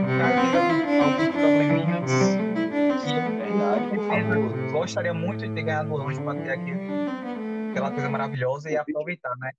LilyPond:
\new Staff \with { instrumentName = "Cello" } { \time 3/4 \key a \minor \tempo 4 = 86 c16 b16 c'16 f'16 e'16 d'16 c'16 e'16 d'8 e16 f16 | c16 g16 a16 e'16 d'16 c'16 b16 a16 gis8 b16 gis16 | <a, a>8 c8 a,4. c16 d16 | e16 f16 g16 d'16 c'16 b16 a8 g16 b16 a8 | }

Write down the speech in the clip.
Caio teve algum, alguns probleminhas que eu Verdade, por favor. gostaria muito de ter ganhado anjo para ter aquele, aquela coisa maravilhosa e O vídeo- aproveitar, né?